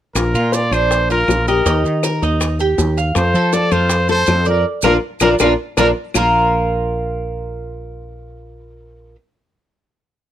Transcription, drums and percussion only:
0.15 high bongo medium
0.15 claves medium
0.15 maracas medium
0.35 maracas soft
0.52 high bongo medium
0.52 maracas medium
0.72 high bongo soft
0.72 claves medium
0.72 maracas soft
0.91 high bongo medium
0.91 maracas medium
1.10 high bongo soft
1.10 maracas soft
1.28 high bongo soft
1.28 low bongo medium
1.28 claves medium
1.28 maracas medium
1.48 high bongo soft
1.48 maracas soft
1.66 high bongo medium
1.66 maracas medium
1.86 maracas soft
2.03 high bongo medium
2.03 claves medium
2.03 maracas medium
2.22 high bongo soft
2.22 maracas soft
2.41 high bongo medium
2.41 claves medium
2.41 maracas medium
2.59 high bongo soft
2.59 maracas soft
2.78 high bongo soft
2.78 low bongo medium
2.78 maracas medium
2.97 high bongo soft
2.97 maracas soft
3.15 high bongo medium
3.15 claves medium
3.15 maracas medium
3.35 maracas soft
3.53 high bongo medium
3.53 maracas medium
3.72 high bongo soft
3.72 claves medium
3.72 maracas soft
3.90 high bongo medium
3.90 maracas medium
4.09 high bongo soft
4.09 maracas soft
4.27 high bongo soft
4.27 low bongo medium
4.27 claves medium
4.27 maracas medium
4.45 high bongo soft
4.45 maracas soft
4.82 high bongo medium
4.82 claves medium
4.82 maracas medium
5.20 high bongo loud
5.20 claves loud
5.20 maracas medium
5.39 high bongo medium
5.39 claves medium
5.39 maracas loud
5.77 high bongo medium
5.77 claves medium
5.77 maracas medium
6.14 low bongo medium
6.14 claves loud
6.14 maracas medium

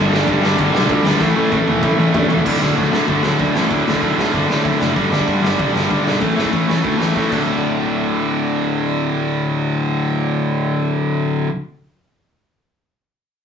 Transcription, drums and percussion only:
0.13 snare loud
0.28 kick loud
0.28 ride medium
0.43 snare loud
0.58 kick loud
0.58 ride medium
0.75 snare loud
0.89 kick loud
0.89 ride medium
1.05 snare loud
1.21 kick loud
1.21 snare medium
1.52 kick loud
1.52 high tom medium
1.68 high tom medium
1.83 kick loud
1.83 mid tom loud
2.14 kick loud
2.14 floor tom loud
2.30 floor tom loud
2.46 kick loud
2.46 crash loud
2.62 snare loud
2.69 kick medium
2.77 kick medium
2.77 open hi-hat soft
2.93 snare loud
3.08 kick loud
3.08 open hi-hat soft
3.23 snare loud
3.39 kick loud
3.39 open hi-hat soft
3.55 snare loud
3.70 kick loud
3.70 open hi-hat medium
3.88 snare loud
3.95 kick medium
4.03 kick medium
4.03 open hi-hat medium
4.19 snare loud
4.34 kick loud
4.34 open hi-hat medium
4.50 snare loud
4.65 kick loud
4.65 open hi-hat medium
4.81 snare loud
4.96 kick loud
4.96 open hi-hat medium
5.13 snare loud
5.20 kick medium
5.28 kick medium
5.28 open hi-hat soft
5.45 snare loud
5.59 kick loud
5.59 open hi-hat soft
5.76 snare loud
5.91 kick medium
5.91 open hi-hat soft
6.07 snare loud
6.21 kick loud
6.21 open hi-hat medium
6.38 snare medium
6.45 kick medium
6.53 kick medium
6.53 open hi-hat soft
6.70 snare loud
6.85 kick loud
6.85 open hi-hat medium
7.01 snare loud
7.16 kick medium
7.16 snare medium
7.32 kick medium
7.32 crash medium

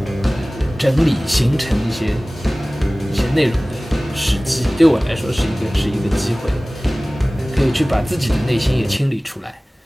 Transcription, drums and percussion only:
0.06 closed hi-hat medium
0.24 kick loud
0.24 snare loud
0.24 closed hi-hat medium
0.43 closed hi-hat soft
0.52 closed hi-hat medium
0.61 kick medium
0.61 closed hi-hat soft
0.79 closed hi-hat medium
0.89 closed hi-hat medium
0.97 kick medium
0.97 snare medium
0.97 closed hi-hat soft
1.16 closed hi-hat soft
1.34 kick medium
1.34 closed hi-hat soft
1.53 closed hi-hat soft
1.62 closed hi-hat medium
1.71 kick loud
1.71 snare loud
1.71 closed hi-hat medium
1.90 closed hi-hat medium
2.08 kick medium
2.08 closed hi-hat medium
2.27 closed hi-hat medium
2.36 closed hi-hat medium
2.45 kick medium
2.45 snare medium
2.45 closed hi-hat medium
2.63 closed hi-hat medium
2.73 closed hi-hat medium
2.82 kick loud
2.82 closed hi-hat medium
3.00 closed hi-hat medium
3.18 kick medium
3.18 snare loud
3.18 closed hi-hat medium
3.36 closed hi-hat soft
3.45 closed hi-hat medium
3.54 kick medium
3.54 closed hi-hat soft
3.73 snare soft
3.73 closed hi-hat medium
3.82 closed hi-hat medium
3.91 kick medium
3.91 snare medium
3.91 closed hi-hat soft
4.10 closed hi-hat medium
4.28 kick loud
4.28 closed hi-hat medium
4.46 closed hi-hat soft
4.55 closed hi-hat medium
4.65 kick medium
4.65 snare loud
4.65 closed hi-hat medium
4.83 closed hi-hat medium
5.01 kick medium
5.01 closed hi-hat soft
5.19 closed hi-hat medium
5.29 closed hi-hat medium
5.38 kick medium
5.38 snare medium
5.38 closed hi-hat medium
5.57 closed hi-hat medium
5.66 closed hi-hat medium
5.75 kick loud
5.75 closed hi-hat medium
5.93 closed hi-hat medium
6.11 kick medium
6.11 snare loud
6.11 closed hi-hat medium
6.30 closed hi-hat medium
6.39 closed hi-hat medium
6.48 kick medium
6.48 closed hi-hat medium
6.66 closed hi-hat medium
6.75 closed hi-hat soft
6.84 kick medium
6.84 snare loud
6.84 closed hi-hat soft
7.03 closed hi-hat soft
7.21 kick loud
7.21 closed hi-hat medium
7.39 closed hi-hat soft
7.48 closed hi-hat medium
7.57 kick loud
7.57 snare medium
7.57 closed hi-hat medium
7.75 closed hi-hat medium
7.93 kick medium
7.93 closed hi-hat soft
8.12 closed hi-hat medium
8.21 closed hi-hat medium
8.30 kick loud
8.30 snare medium
8.30 closed hi-hat medium
8.48 closed hi-hat medium
8.58 closed hi-hat medium
8.66 kick loud
8.66 closed hi-hat medium
8.85 closed hi-hat medium

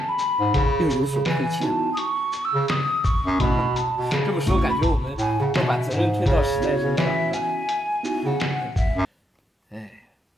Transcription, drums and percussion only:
0.19 shaker medium
0.54 kick loud
0.54 closed hi-hat medium
0.90 shaker medium
1.25 snare medium
1.25 closed hi-hat medium
1.61 closed hi-hat soft
1.61 shaker soft
1.97 closed hi-hat medium
2.32 shaker soft
2.68 snare loud
2.68 closed hi-hat medium
3.04 kick medium
3.04 shaker soft
3.40 kick loud
3.40 closed hi-hat loud
3.76 closed hi-hat soft
3.76 shaker medium
4.11 snare loud
4.11 closed hi-hat medium
4.47 kick loud
4.47 closed hi-hat soft
4.47 shaker soft
4.82 kick medium
4.82 closed hi-hat medium
5.18 shaker soft
5.54 snare loud
5.54 closed hi-hat medium
5.91 shaker soft
6.26 kick loud
6.26 closed hi-hat medium
6.62 shaker medium
6.97 snare loud
6.97 closed hi-hat medium
7.33 closed hi-hat soft
7.33 shaker soft
7.69 closed hi-hat medium
8.05 shaker soft
8.40 snare loud
8.40 closed hi-hat medium
8.76 kick medium
8.76 shaker soft

